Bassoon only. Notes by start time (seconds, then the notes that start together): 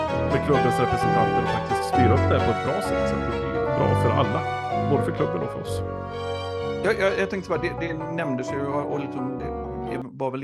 0.08 C#4
0.31 E4
0.54 G4
0.91 F#4
1.01 G4
1.47 A4
1.71 G4
1.93 F#4
2.17 E4
2.39 F#4
2.86 C#4
3.54 A#3
3.66 D4
4.23 F#4
4.70 F4
4.94 A#3
5.18 B3
5.41 G#3
5.64 A#3
7.55 B3
7.78 C#4
8.00 D4
8.24 E4
8.48 E4
8.71 D4
8.94 C#4
9.18 B3
9.41 A#3
9.65 F#3
9.88 F3